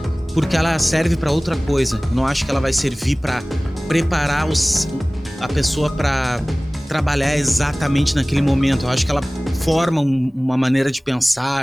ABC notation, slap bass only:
X:1
M:4/4
L:1/16
Q:"Swing 16ths" 1/4=121
K:E
V:1 name="Slap bass" clef=bass
E,,,3 B,,,3 E,,, z3 E,,,3 B,,,3 | F,,,3 C,,3 F,,, z3 F,,3 F,,,3 | G,,,3 D,,3 G,,, z3 G,,3 G,,,3 | C,,3 G,,,3 C,, z3 G,,,3 E,,,3 |
E,,,3 B,,,3 E,,, z3 B,,,3 E,,, z2 |]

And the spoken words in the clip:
porque ela serve para outra coisa. Eu não acho que ela vai servir para preparar os, a pessoa para trabalhar exatamente naquele momento. Eu acho que ela forma um, uma maneira de pensar.